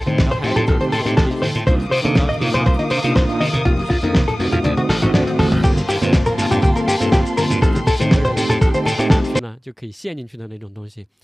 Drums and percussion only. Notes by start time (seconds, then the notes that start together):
0.06 closed hi-hat, muted conga, high conga
0.18 kick, snare, closed hi-hat
0.31 closed hi-hat, low conga
0.44 open hi-hat
0.56 closed hi-hat, low conga
0.68 kick, closed hi-hat
0.81 closed hi-hat, high conga
0.92 open hi-hat
1.06 closed hi-hat
1.17 kick, snare, closed hi-hat
1.31 closed hi-hat
1.43 open hi-hat, high conga
1.55 closed hi-hat
1.67 kick, closed hi-hat
1.80 closed hi-hat
1.93 open hi-hat
2.05 closed hi-hat, high conga
2.16 kick, snare, closed hi-hat
2.30 closed hi-hat, low conga
2.42 open hi-hat
2.54 closed hi-hat, low conga
2.66 kick, closed hi-hat
2.79 closed hi-hat, high conga
2.90 open hi-hat
3.04 closed hi-hat
3.16 kick, snare, closed hi-hat
3.29 closed hi-hat
3.41 open hi-hat, high conga
3.54 closed hi-hat, low conga
3.65 kick, closed hi-hat
3.79 closed hi-hat, muted conga
3.90 kick, open hi-hat
4.03 closed hi-hat, muted conga, high conga
4.15 kick, snare, closed hi-hat
4.28 closed hi-hat, low conga
4.40 open hi-hat
4.52 closed hi-hat, low conga
4.64 closed hi-hat, high tom
4.77 closed hi-hat, high tom, high conga
4.89 snare, open hi-hat
5.02 closed hi-hat, mid tom
5.14 snare, closed hi-hat, mid tom
5.27 closed hi-hat
5.39 mid tom, open hi-hat, high conga
5.52 closed hi-hat, mid tom
5.63 kick, closed hi-hat, crash, shaker
5.77 closed hi-hat, muted conga, shaker
5.88 open hi-hat, shaker
6.01 closed hi-hat, high conga, shaker
6.13 kick, snare, closed hi-hat, shaker
6.26 closed hi-hat, low conga, shaker
6.38 open hi-hat, shaker
6.51 closed hi-hat, low conga, shaker
6.62 kick, closed hi-hat, shaker
6.76 closed hi-hat, high conga, shaker
6.88 open hi-hat, shaker
7.01 closed hi-hat, shaker
7.12 kick, snare, closed hi-hat, shaker
7.25 closed hi-hat, shaker
7.37 open hi-hat, high conga, shaker
7.50 closed hi-hat, muted conga, low conga, shaker
7.62 kick, closed hi-hat, shaker
7.75 closed hi-hat, muted conga, shaker
7.87 kick, open hi-hat, shaker
8.00 closed hi-hat, high conga, shaker
8.11 kick, snare, closed hi-hat, shaker
8.24 closed hi-hat, low conga, shaker
8.37 open hi-hat, shaker
8.50 closed hi-hat, low conga, shaker
8.61 kick, closed hi-hat, shaker
8.74 closed hi-hat, high conga, shaker
8.87 open hi-hat, muted conga, shaker
9.00 closed hi-hat, shaker
9.10 kick, snare, closed hi-hat, shaker
9.24 closed hi-hat, shaker
9.35 open hi-hat, muted conga, high conga